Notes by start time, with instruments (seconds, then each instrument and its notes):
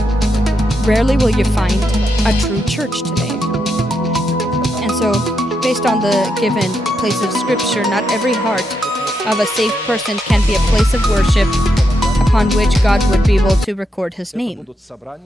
Already playing: detuned saw bass G#1, ambient pad G#3 A#3 B3
0.09 shekere
0.22 synth arpeggio sound G#3, open hi-hat, high conga, shekere
0.34 synth arpeggio sound G#3, closed hi-hat, shekere
0.46 synth arpeggio sound D#4, closed hi-hat, shekere
0.59 synth arpeggio sound G#3, closed hi-hat, high conga, shekere
0.70 synth arpeggio sound G#3, open hi-hat, high conga, low conga, shekere
0.84 synth arpeggio sound G#3, closed hi-hat, shekere
0.95 closed hi-hat, shekere
1.08 synth arpeggio sound G#3, closed hi-hat, shekere
1.20 synth arpeggio sound G#3, open hi-hat, low conga, shekere
1.32 synth arpeggio sound B3, closed hi-hat, shekere
1.44 synth arpeggio sound G#3, closed hi-hat, reverse cymbal, shekere
1.57 synth arpeggio sound D#4, closed hi-hat, shekere
1.69 synth arpeggio sound G#3, open hi-hat, shekere
1.82 synth arpeggio sound E4, closed hi-hat, shekere
1.93 synth arpeggio sound G#3, synth bell A#5, closed hi-hat, shekere
2.06 closed hi-hat, shekere
2.18 synth arpeggio sound G#3, synth bell B5, open hi-hat, shekere
2.31 synth arpeggio sound G#3, closed hi-hat, shekere
2.43 ambient pad E2 E3 G#3 B3 B4, synth arpeggio sound E4, closed hi-hat, riser, shekere
2.56 synth arpeggio sound E3, high conga, shekere
2.67 synth arpeggio sound E3, open hi-hat, high conga, low conga, shekere
2.80 synth arpeggio sound E3, closed hi-hat, shekere
2.92 synth pluck D#6, synth bell D#6, closed hi-hat, shekere
3.05 synth arpeggio sound E3, closed hi-hat, shekere
3.17 synth arpeggio sound E3, open hi-hat, low conga, shekere
3.29 synth arpeggio sound C#4, closed hi-hat, shekere
3.41 synth arpeggio sound E3, synth pluck C#6, synth bell C#6, closed hi-hat, shekere
3.53 synth arpeggio sound E4, high conga, shekere
3.66 synth arpeggio sound E3, open hi-hat, shekere
3.78 synth arpeggio sound E4, closed hi-hat, low conga, shekere
3.91 synth arpeggio sound E3, synth bell A#5, synth pluck A#5, closed hi-hat, shekere
4.04 shekere
4.15 synth arpeggio sound E3, synth bell B5, synth pluck B5, open hi-hat, high conga, shekere
4.28 synth arpeggio sound E3, closed hi-hat, shekere
4.40 synth arpeggio sound G#4, closed hi-hat, shekere
4.52 synth arpeggio sound B3, high conga, shekere
4.64 synth arpeggio sound B3, open hi-hat, high conga, low conga, shekere
4.77 synth arpeggio sound B3, closed hi-hat, shekere
4.89 synth pluck D#6, synth bell D#6, closed hi-hat, shekere
5.01 synth arpeggio sound B3, closed hi-hat, shekere
5.13 synth arpeggio sound B3, open hi-hat, low conga, shekere
5.26 synth arpeggio sound E4, closed hi-hat, shekere
5.38 synth arpeggio sound B3, synth pluck C#6, synth bell C#6, closed hi-hat, shekere
5.51 synth arpeggio sound G#4, shekere
5.63 synth arpeggio sound B3, open hi-hat, shekere
5.75 synth arpeggio sound G#4, closed hi-hat, shekere
5.87 synth arpeggio sound B3, synth pluck G#5, synth bell G#5, closed hi-hat, shekere
6.01 shekere
6.11 synth arpeggio sound B3, synth pluck A#5, synth bell A#5, open hi-hat, shekere
6.24 synth arpeggio sound B3, closed hi-hat, shekere
6.36 ambient pad B2 F#3 A#3 D#4 C#5, synth arpeggio sound A#4, closed hi-hat, shekere
6.49 synth arpeggio sound B3, high conga, shekere
6.61 synth arpeggio sound B3, open hi-hat, high conga, low conga, shekere
6.74 synth arpeggio sound B3, closed hi-hat, shekere
6.86 synth bell C#6, synth pluck C#6, closed hi-hat, shekere
6.98 synth arpeggio sound B3, closed hi-hat, shekere
7.10 synth arpeggio sound B3, open hi-hat, low conga, shekere
7.22 synth arpeggio sound F#4, closed hi-hat, shekere
7.35 synth arpeggio sound B3, synth pluck B5, synth bell B5, closed hi-hat, shekere
7.48 synth arpeggio sound A#4, high conga, shekere
7.59 synth arpeggio sound B3, open hi-hat, shekere
7.72 synth arpeggio sound A#4, closed hi-hat, low conga, shekere
7.84 synth arpeggio sound B3, synth pluck A#5, synth bell A#5, closed hi-hat, shekere
7.96 shekere
8.09 synth arpeggio sound B3, synth bell B5, synth pluck B5, open hi-hat, high conga, shekere
8.21 synth arpeggio sound B3, closed hi-hat, shekere
8.33 synth arpeggio sound A#4, closed hi-hat, shekere
8.46 synth arpeggio sound B3, high conga, shekere
8.58 synth arpeggio sound B3, open hi-hat, high conga, low conga, shekere
8.71 synth arpeggio sound B3, closed hi-hat, shekere
8.82 synth bell D#6, synth pluck D#6, closed hi-hat, shekere
8.95 synth arpeggio sound B3, closed hi-hat, shekere
9.07 synth arpeggio sound B3, open hi-hat, low conga, shekere
9.20 synth arpeggio sound F#4, closed hi-hat, shekere
9.32 synth arpeggio sound B3, synth pluck C#6, synth bell C#6, closed hi-hat, shekere
9.44 synth arpeggio sound A#4, shekere
9.56 synth arpeggio sound B3, open hi-hat, shekere
9.69 synth arpeggio sound C#5, closed hi-hat, shekere
10.06 snare
10.18 snare
10.30 ambient pad G#3 B3 E4, synth arpeggio sound E4, synth pluck B5, synth bell B5, kick, closed hi-hat, crash, downlifter, shekere
10.43 detuned saw bass E1, synth arpeggio sound E3, closed hi-hat, shekere
10.55 detuned saw bass E1, synth arpeggio sound E3, open hi-hat, shekere
10.67 detuned saw bass E1, synth arpeggio sound E3, closed hi-hat, shekere
10.79 synth bell E6, synth pluck E6, kick, clap, closed hi-hat, shekere
10.92 detuned saw bass E1, synth arpeggio sound E3, closed hi-hat, shekere
11.03 detuned saw bass E1, synth arpeggio sound E3, synth pluck D#6, synth bell D#6, open hi-hat, shekere
11.16 detuned saw bass E1, synth arpeggio sound C#4, closed hi-hat, shekere
11.28 synth arpeggio sound E3, synth pluck C#6, synth bell C#6, kick, closed hi-hat, shekere
11.41 detuned saw bass E1, synth arpeggio sound E4, shekere
11.53 detuned saw bass E1, synth arpeggio sound E3, open hi-hat, shekere
11.66 detuned saw bass E1, synth arpeggio sound E4, closed hi-hat, shekere
11.78 synth arpeggio sound E3, kick, clap, closed hi-hat, shekere
11.90 detuned saw bass E1, closed hi-hat, shekere
12.02 detuned saw bass E1, synth arpeggio sound E3, synth bell B5, synth pluck B5, open hi-hat, shekere
12.15 detuned saw bass E1, synth arpeggio sound E3, closed hi-hat, shekere
12.26 ambient pad F#4, synth arpeggio sound G#4, kick, closed hi-hat, shekere
12.39 detuned saw bass E1, synth arpeggio sound B3, closed hi-hat, shekere
12.51 detuned saw bass E1, synth arpeggio sound B3, open hi-hat, shekere
12.64 detuned saw bass E1, synth arpeggio sound B3, closed hi-hat, shekere
12.76 kick, clap, closed hi-hat, shekere
12.89 detuned saw bass E1, synth arpeggio sound B3, closed hi-hat, shekere
13.00 detuned saw bass F#1, synth arpeggio sound B3, open hi-hat, shekere
13.12 detuned saw bass E1, synth arpeggio sound E4, closed hi-hat, shekere
13.24 synth arpeggio sound B3, kick, closed hi-hat, shekere
13.37 detuned saw bass E1, synth arpeggio sound G#4, shekere
13.50 detuned saw bass E1, synth arpeggio sound B3, kick, open hi-hat, shekere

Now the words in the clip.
Rarely will you find a true church today. And so, based on the given places of Scripture, not every heart of a saved person can be a place of worship upon which God would be able to record his name.